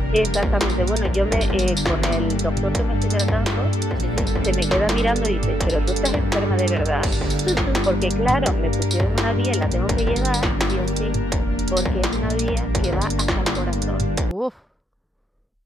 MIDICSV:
0, 0, Header, 1, 5, 480
1, 0, Start_track
1, 0, Key_signature, -2, "minor"
1, 0, Tempo, 357143
1, 1774, Time_signature, 4, 2, 24, 8
1, 19235, End_track
2, 0, Start_track
2, 0, Title_t, "Synth drone"
2, 0, Program_c, 0, 95
2, 0, Note_on_c, 0, 55, 78
2, 0, Note_on_c, 0, 58, 74
2, 0, Note_on_c, 0, 62, 74
2, 0, Note_on_c, 0, 70, 89
2, 1743, Note_off_c, 0, 70, 0
2, 1775, Note_on_c, 0, 69, 89
2, 9425, Note_off_c, 0, 69, 0
2, 9452, Note_on_c, 0, 70, 88
2, 17103, Note_off_c, 0, 70, 0
2, 17131, Note_on_c, 0, 65, 90
2, 19235, Note_off_c, 0, 55, 0
2, 19235, Note_off_c, 0, 58, 0
2, 19235, Note_off_c, 0, 62, 0
2, 19235, Note_off_c, 0, 65, 0
2, 19235, End_track
3, 0, Start_track
3, 0, Title_t, "Detuned saw bass"
3, 0, Program_c, 1, 39
3, 0, Note_on_c, 1, 29, 99
3, 555, Note_off_c, 1, 29, 0
3, 573, Note_on_c, 1, 34, 100
3, 1754, Note_off_c, 1, 34, 0
3, 1774, Note_on_c, 1, 31, 98
3, 3195, Note_off_c, 1, 31, 0
3, 3213, Note_on_c, 1, 31, 96
3, 3674, Note_off_c, 1, 31, 0
3, 3933, Note_on_c, 1, 43, 100
3, 5354, Note_off_c, 1, 43, 0
3, 5375, Note_on_c, 1, 34, 97
3, 5595, Note_off_c, 1, 34, 0
3, 5612, Note_on_c, 1, 31, 99
3, 7034, Note_off_c, 1, 31, 0
3, 7053, Note_on_c, 1, 31, 97
3, 7514, Note_off_c, 1, 31, 0
3, 7532, Note_on_c, 1, 31, 96
3, 8234, Note_off_c, 1, 31, 0
3, 8252, Note_on_c, 1, 43, 99
3, 9434, Note_off_c, 1, 43, 0
3, 9452, Note_on_c, 1, 31, 96
3, 10874, Note_off_c, 1, 31, 0
3, 10893, Note_on_c, 1, 31, 95
3, 11354, Note_off_c, 1, 31, 0
3, 11613, Note_on_c, 1, 43, 102
3, 13034, Note_off_c, 1, 43, 0
3, 13055, Note_on_c, 1, 34, 102
3, 13275, Note_off_c, 1, 34, 0
3, 13294, Note_on_c, 1, 31, 99
3, 14715, Note_off_c, 1, 31, 0
3, 14734, Note_on_c, 1, 31, 95
3, 15195, Note_off_c, 1, 31, 0
3, 15213, Note_on_c, 1, 29, 98
3, 15914, Note_off_c, 1, 29, 0
3, 15933, Note_on_c, 1, 34, 93
3, 17114, Note_off_c, 1, 34, 0
3, 17132, Note_on_c, 1, 31, 98
3, 18554, Note_off_c, 1, 31, 0
3, 18572, Note_on_c, 1, 31, 96
3, 19034, Note_off_c, 1, 31, 0
3, 19235, End_track
4, 0, Start_track
4, 0, Title_t, "Swell"
4, 0, Program_c, 2, 103
4, 8494, Note_on_c, 2, 60, 60
4, 9454, Note_off_c, 2, 60, 0
4, 19235, End_track
5, 0, Start_track
5, 0, Title_t, "Drums"
5, 215, Note_on_c, 9, 42, 37
5, 334, Note_off_c, 9, 42, 0
5, 334, Note_on_c, 9, 42, 66
5, 454, Note_on_c, 9, 54, 65
5, 469, Note_off_c, 9, 42, 0
5, 573, Note_on_c, 9, 36, 111
5, 576, Note_on_c, 9, 45, 35
5, 589, Note_off_c, 9, 54, 0
5, 708, Note_off_c, 9, 36, 0
5, 710, Note_off_c, 9, 45, 0
5, 816, Note_on_c, 9, 38, 122
5, 816, Note_on_c, 9, 42, 75
5, 935, Note_on_c, 9, 54, 34
5, 951, Note_off_c, 9, 38, 0
5, 951, Note_off_c, 9, 42, 0
5, 1055, Note_on_c, 9, 45, 36
5, 1070, Note_off_c, 9, 54, 0
5, 1175, Note_on_c, 9, 42, 38
5, 1190, Note_off_c, 9, 45, 0
5, 1297, Note_off_c, 9, 42, 0
5, 1297, Note_on_c, 9, 42, 69
5, 1413, Note_on_c, 9, 36, 62
5, 1431, Note_off_c, 9, 42, 0
5, 1536, Note_on_c, 9, 42, 37
5, 1548, Note_off_c, 9, 36, 0
5, 1670, Note_off_c, 9, 42, 0
5, 1774, Note_on_c, 9, 36, 123
5, 1775, Note_on_c, 9, 42, 75
5, 1896, Note_on_c, 9, 45, 35
5, 1896, Note_on_c, 9, 54, 38
5, 1908, Note_off_c, 9, 36, 0
5, 1910, Note_off_c, 9, 42, 0
5, 2014, Note_on_c, 9, 36, 60
5, 2030, Note_off_c, 9, 45, 0
5, 2030, Note_off_c, 9, 54, 0
5, 2135, Note_on_c, 9, 42, 34
5, 2135, Note_on_c, 9, 54, 37
5, 2148, Note_off_c, 9, 36, 0
5, 2254, Note_off_c, 9, 42, 0
5, 2254, Note_on_c, 9, 42, 63
5, 2269, Note_off_c, 9, 54, 0
5, 2374, Note_on_c, 9, 54, 67
5, 2389, Note_off_c, 9, 42, 0
5, 2493, Note_on_c, 9, 36, 106
5, 2494, Note_on_c, 9, 38, 64
5, 2508, Note_off_c, 9, 54, 0
5, 2628, Note_off_c, 9, 36, 0
5, 2628, Note_off_c, 9, 38, 0
5, 2734, Note_on_c, 9, 38, 114
5, 2734, Note_on_c, 9, 42, 76
5, 2854, Note_on_c, 9, 54, 36
5, 2868, Note_off_c, 9, 38, 0
5, 2868, Note_off_c, 9, 42, 0
5, 2988, Note_off_c, 9, 54, 0
5, 3093, Note_on_c, 9, 42, 35
5, 3215, Note_off_c, 9, 42, 0
5, 3215, Note_on_c, 9, 42, 64
5, 3349, Note_off_c, 9, 42, 0
5, 3452, Note_on_c, 9, 42, 36
5, 3452, Note_on_c, 9, 45, 53
5, 3587, Note_off_c, 9, 42, 0
5, 3587, Note_off_c, 9, 45, 0
5, 3693, Note_on_c, 9, 36, 120
5, 3694, Note_on_c, 9, 42, 78
5, 3827, Note_off_c, 9, 36, 0
5, 3829, Note_off_c, 9, 42, 0
5, 4054, Note_on_c, 9, 42, 35
5, 4172, Note_off_c, 9, 42, 0
5, 4172, Note_on_c, 9, 42, 61
5, 4293, Note_on_c, 9, 54, 69
5, 4306, Note_off_c, 9, 42, 0
5, 4412, Note_on_c, 9, 36, 101
5, 4413, Note_on_c, 9, 45, 37
5, 4428, Note_off_c, 9, 54, 0
5, 4547, Note_off_c, 9, 36, 0
5, 4548, Note_off_c, 9, 45, 0
5, 4652, Note_on_c, 9, 38, 112
5, 4652, Note_on_c, 9, 42, 76
5, 4786, Note_off_c, 9, 38, 0
5, 4786, Note_off_c, 9, 42, 0
5, 4894, Note_on_c, 9, 45, 38
5, 5014, Note_on_c, 9, 42, 37
5, 5028, Note_off_c, 9, 45, 0
5, 5133, Note_off_c, 9, 42, 0
5, 5133, Note_on_c, 9, 42, 65
5, 5253, Note_on_c, 9, 36, 58
5, 5267, Note_off_c, 9, 42, 0
5, 5373, Note_on_c, 9, 42, 36
5, 5387, Note_off_c, 9, 36, 0
5, 5508, Note_off_c, 9, 42, 0
5, 5613, Note_on_c, 9, 36, 113
5, 5614, Note_on_c, 9, 42, 77
5, 5736, Note_on_c, 9, 45, 39
5, 5736, Note_on_c, 9, 54, 38
5, 5747, Note_off_c, 9, 36, 0
5, 5749, Note_off_c, 9, 42, 0
5, 5853, Note_on_c, 9, 36, 59
5, 5870, Note_off_c, 9, 45, 0
5, 5870, Note_off_c, 9, 54, 0
5, 5974, Note_on_c, 9, 42, 37
5, 5974, Note_on_c, 9, 54, 38
5, 5988, Note_off_c, 9, 36, 0
5, 6094, Note_off_c, 9, 42, 0
5, 6094, Note_on_c, 9, 42, 65
5, 6109, Note_off_c, 9, 54, 0
5, 6212, Note_on_c, 9, 54, 71
5, 6229, Note_off_c, 9, 42, 0
5, 6332, Note_on_c, 9, 38, 60
5, 6333, Note_on_c, 9, 36, 104
5, 6347, Note_off_c, 9, 54, 0
5, 6466, Note_off_c, 9, 38, 0
5, 6467, Note_off_c, 9, 36, 0
5, 6572, Note_on_c, 9, 38, 110
5, 6572, Note_on_c, 9, 42, 76
5, 6692, Note_on_c, 9, 54, 40
5, 6706, Note_off_c, 9, 38, 0
5, 6706, Note_off_c, 9, 42, 0
5, 6827, Note_off_c, 9, 54, 0
5, 6933, Note_on_c, 9, 42, 37
5, 7054, Note_off_c, 9, 42, 0
5, 7054, Note_on_c, 9, 42, 66
5, 7188, Note_off_c, 9, 42, 0
5, 7295, Note_on_c, 9, 42, 37
5, 7295, Note_on_c, 9, 45, 57
5, 7430, Note_off_c, 9, 42, 0
5, 7430, Note_off_c, 9, 45, 0
5, 7533, Note_on_c, 9, 36, 115
5, 7535, Note_on_c, 9, 42, 79
5, 7655, Note_on_c, 9, 45, 39
5, 7655, Note_on_c, 9, 54, 37
5, 7667, Note_off_c, 9, 36, 0
5, 7669, Note_off_c, 9, 42, 0
5, 7789, Note_off_c, 9, 45, 0
5, 7789, Note_off_c, 9, 54, 0
5, 7896, Note_on_c, 9, 42, 39
5, 7896, Note_on_c, 9, 54, 36
5, 8015, Note_off_c, 9, 42, 0
5, 8015, Note_on_c, 9, 42, 66
5, 8030, Note_off_c, 9, 54, 0
5, 8134, Note_on_c, 9, 54, 72
5, 8149, Note_off_c, 9, 42, 0
5, 8252, Note_on_c, 9, 36, 101
5, 8254, Note_on_c, 9, 45, 40
5, 8269, Note_off_c, 9, 54, 0
5, 8386, Note_off_c, 9, 36, 0
5, 8389, Note_off_c, 9, 45, 0
5, 8494, Note_on_c, 9, 38, 112
5, 8494, Note_on_c, 9, 42, 80
5, 8628, Note_off_c, 9, 38, 0
5, 8628, Note_off_c, 9, 42, 0
5, 8735, Note_on_c, 9, 45, 40
5, 8853, Note_on_c, 9, 42, 38
5, 8869, Note_off_c, 9, 45, 0
5, 8973, Note_off_c, 9, 42, 0
5, 8973, Note_on_c, 9, 42, 69
5, 9092, Note_on_c, 9, 36, 56
5, 9107, Note_off_c, 9, 42, 0
5, 9213, Note_on_c, 9, 42, 37
5, 9227, Note_off_c, 9, 36, 0
5, 9348, Note_off_c, 9, 42, 0
5, 9452, Note_on_c, 9, 36, 118
5, 9453, Note_on_c, 9, 42, 82
5, 9453, Note_on_c, 9, 49, 72
5, 9573, Note_on_c, 9, 45, 37
5, 9573, Note_on_c, 9, 54, 36
5, 9586, Note_off_c, 9, 36, 0
5, 9588, Note_off_c, 9, 42, 0
5, 9588, Note_off_c, 9, 49, 0
5, 9692, Note_on_c, 9, 36, 59
5, 9708, Note_off_c, 9, 45, 0
5, 9708, Note_off_c, 9, 54, 0
5, 9814, Note_on_c, 9, 42, 38
5, 9814, Note_on_c, 9, 54, 36
5, 9826, Note_off_c, 9, 36, 0
5, 9934, Note_off_c, 9, 42, 0
5, 9934, Note_on_c, 9, 42, 68
5, 9949, Note_off_c, 9, 54, 0
5, 10054, Note_on_c, 9, 54, 67
5, 10069, Note_off_c, 9, 42, 0
5, 10172, Note_on_c, 9, 36, 103
5, 10174, Note_on_c, 9, 38, 62
5, 10188, Note_off_c, 9, 54, 0
5, 10306, Note_off_c, 9, 36, 0
5, 10308, Note_off_c, 9, 38, 0
5, 10415, Note_on_c, 9, 38, 119
5, 10415, Note_on_c, 9, 42, 82
5, 10534, Note_on_c, 9, 54, 37
5, 10550, Note_off_c, 9, 38, 0
5, 10550, Note_off_c, 9, 42, 0
5, 10668, Note_off_c, 9, 54, 0
5, 10773, Note_on_c, 9, 42, 39
5, 10894, Note_off_c, 9, 42, 0
5, 10894, Note_on_c, 9, 42, 69
5, 11028, Note_off_c, 9, 42, 0
5, 11133, Note_on_c, 9, 42, 39
5, 11133, Note_on_c, 9, 45, 57
5, 11267, Note_off_c, 9, 42, 0
5, 11267, Note_off_c, 9, 45, 0
5, 11371, Note_on_c, 9, 42, 86
5, 11373, Note_on_c, 9, 36, 123
5, 11506, Note_off_c, 9, 42, 0
5, 11507, Note_off_c, 9, 36, 0
5, 11734, Note_on_c, 9, 42, 38
5, 11853, Note_off_c, 9, 42, 0
5, 11853, Note_on_c, 9, 42, 70
5, 11972, Note_on_c, 9, 54, 65
5, 11988, Note_off_c, 9, 42, 0
5, 12092, Note_on_c, 9, 45, 38
5, 12093, Note_on_c, 9, 36, 107
5, 12107, Note_off_c, 9, 54, 0
5, 12227, Note_off_c, 9, 45, 0
5, 12228, Note_off_c, 9, 36, 0
5, 12334, Note_on_c, 9, 38, 127
5, 12334, Note_on_c, 9, 42, 79
5, 12468, Note_off_c, 9, 38, 0
5, 12468, Note_off_c, 9, 42, 0
5, 12574, Note_on_c, 9, 45, 39
5, 12696, Note_on_c, 9, 42, 39
5, 12709, Note_off_c, 9, 45, 0
5, 12815, Note_off_c, 9, 42, 0
5, 12815, Note_on_c, 9, 42, 73
5, 12933, Note_on_c, 9, 36, 66
5, 12950, Note_off_c, 9, 42, 0
5, 13057, Note_on_c, 9, 42, 39
5, 13068, Note_off_c, 9, 36, 0
5, 13191, Note_off_c, 9, 42, 0
5, 13294, Note_on_c, 9, 36, 127
5, 13296, Note_on_c, 9, 42, 78
5, 13417, Note_on_c, 9, 45, 35
5, 13417, Note_on_c, 9, 54, 34
5, 13428, Note_off_c, 9, 36, 0
5, 13430, Note_off_c, 9, 42, 0
5, 13534, Note_on_c, 9, 36, 63
5, 13552, Note_off_c, 9, 45, 0
5, 13552, Note_off_c, 9, 54, 0
5, 13657, Note_on_c, 9, 42, 38
5, 13657, Note_on_c, 9, 54, 34
5, 13669, Note_off_c, 9, 36, 0
5, 13776, Note_off_c, 9, 42, 0
5, 13776, Note_on_c, 9, 42, 69
5, 13792, Note_off_c, 9, 54, 0
5, 13896, Note_on_c, 9, 54, 64
5, 13911, Note_off_c, 9, 42, 0
5, 14014, Note_on_c, 9, 36, 115
5, 14016, Note_on_c, 9, 38, 65
5, 14030, Note_off_c, 9, 54, 0
5, 14148, Note_off_c, 9, 36, 0
5, 14150, Note_off_c, 9, 38, 0
5, 14255, Note_on_c, 9, 38, 127
5, 14255, Note_on_c, 9, 42, 79
5, 14376, Note_on_c, 9, 54, 35
5, 14389, Note_off_c, 9, 38, 0
5, 14389, Note_off_c, 9, 42, 0
5, 14511, Note_off_c, 9, 54, 0
5, 14617, Note_on_c, 9, 42, 39
5, 14736, Note_off_c, 9, 42, 0
5, 14736, Note_on_c, 9, 42, 66
5, 14871, Note_off_c, 9, 42, 0
5, 14975, Note_on_c, 9, 42, 40
5, 14975, Note_on_c, 9, 45, 54
5, 15110, Note_off_c, 9, 42, 0
5, 15110, Note_off_c, 9, 45, 0
5, 15213, Note_on_c, 9, 36, 122
5, 15216, Note_on_c, 9, 42, 78
5, 15347, Note_off_c, 9, 36, 0
5, 15351, Note_off_c, 9, 42, 0
5, 15576, Note_on_c, 9, 42, 37
5, 15693, Note_off_c, 9, 42, 0
5, 15693, Note_on_c, 9, 42, 65
5, 15815, Note_on_c, 9, 54, 66
5, 15828, Note_off_c, 9, 42, 0
5, 15932, Note_on_c, 9, 36, 108
5, 15936, Note_on_c, 9, 45, 37
5, 15949, Note_off_c, 9, 54, 0
5, 16067, Note_off_c, 9, 36, 0
5, 16070, Note_off_c, 9, 45, 0
5, 16175, Note_on_c, 9, 38, 122
5, 16175, Note_on_c, 9, 42, 77
5, 16296, Note_on_c, 9, 54, 35
5, 16310, Note_off_c, 9, 38, 0
5, 16310, Note_off_c, 9, 42, 0
5, 16416, Note_on_c, 9, 45, 35
5, 16430, Note_off_c, 9, 54, 0
5, 16534, Note_on_c, 9, 42, 37
5, 16550, Note_off_c, 9, 45, 0
5, 16654, Note_off_c, 9, 42, 0
5, 16654, Note_on_c, 9, 42, 66
5, 16773, Note_on_c, 9, 36, 64
5, 16789, Note_off_c, 9, 42, 0
5, 16893, Note_on_c, 9, 42, 38
5, 16907, Note_off_c, 9, 36, 0
5, 17028, Note_off_c, 9, 42, 0
5, 17132, Note_on_c, 9, 36, 122
5, 17134, Note_on_c, 9, 42, 72
5, 17254, Note_on_c, 9, 45, 37
5, 17254, Note_on_c, 9, 54, 38
5, 17267, Note_off_c, 9, 36, 0
5, 17268, Note_off_c, 9, 42, 0
5, 17373, Note_on_c, 9, 36, 62
5, 17389, Note_off_c, 9, 45, 0
5, 17389, Note_off_c, 9, 54, 0
5, 17492, Note_on_c, 9, 42, 35
5, 17492, Note_on_c, 9, 54, 35
5, 17507, Note_off_c, 9, 36, 0
5, 17610, Note_off_c, 9, 42, 0
5, 17610, Note_on_c, 9, 42, 62
5, 17626, Note_off_c, 9, 54, 0
5, 17732, Note_on_c, 9, 54, 65
5, 17745, Note_off_c, 9, 42, 0
5, 17852, Note_on_c, 9, 36, 105
5, 17854, Note_on_c, 9, 38, 64
5, 17866, Note_off_c, 9, 54, 0
5, 17987, Note_off_c, 9, 36, 0
5, 17988, Note_off_c, 9, 38, 0
5, 18094, Note_on_c, 9, 38, 119
5, 18094, Note_on_c, 9, 42, 73
5, 18212, Note_on_c, 9, 54, 36
5, 18229, Note_off_c, 9, 38, 0
5, 18229, Note_off_c, 9, 42, 0
5, 18347, Note_off_c, 9, 54, 0
5, 18451, Note_on_c, 9, 42, 36
5, 18572, Note_off_c, 9, 42, 0
5, 18572, Note_on_c, 9, 42, 65
5, 18706, Note_off_c, 9, 42, 0
5, 18812, Note_on_c, 9, 42, 37
5, 18812, Note_on_c, 9, 45, 50
5, 18946, Note_off_c, 9, 42, 0
5, 18946, Note_off_c, 9, 45, 0
5, 19050, Note_on_c, 9, 42, 73
5, 19052, Note_on_c, 9, 36, 115
5, 19185, Note_off_c, 9, 42, 0
5, 19186, Note_off_c, 9, 36, 0
5, 19235, End_track
0, 0, End_of_file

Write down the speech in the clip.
exactamente. Bueno, yo me eh, con el doctor que me estoy tratando, Sí. se me queda mirando y dice, pero tú estás enferma de verdad, porque claro, me pusieron una vía y la tengo que llevar, sí o sí, Ah. porque es una vía que va hasta el corazón. Uf,